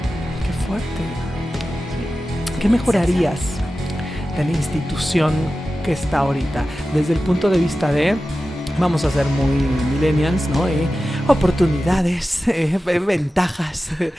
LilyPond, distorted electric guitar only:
\new Staff \with { instrumentName = "Distorted electric guitar" } { \clef bass \time 4/4 \key cis \phrygian \tempo 4 = 80 <e, b, e>8. <b, e>16 <e, b, e>16 <b, e>8 <b, e>8 <b, e>16 <e, b, e>8 <e, b, e>16 <b, e>16 <e, b, e>16 <b, e>16 | <fis, cis fis>8. <cis fis>16 <fis, cis fis>16 <cis fis>8 <cis fis>8 <cis fis>16 <fis, cis fis>8 <fis, cis fis>16 <cis fis>16 <fis, cis fis>16 <cis fis>16 | <d a d'>8. <a d'>16 <d a d'>16 <a d'>8 <a d'>8 <a d'>16 <d a d'>8 <d a d'>16 <a d'>16 <d a d'>16 <a d'>16 | <cis gis cis'>8 <gis cis'>8 <cis gis cis'>8 <gis cis'>8 <cis gis cis'>8 <gis cis'>8 <cis gis cis'>8 <gis cis'>8 | }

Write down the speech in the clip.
Qué fuerte. Sí. ¿Qué Sí, mejorarías de la institución que está ahorita? Desde el punto de vista de, vamos a ser muy millennials, ¿no? Y oportunidades, eh, ve- ventajas.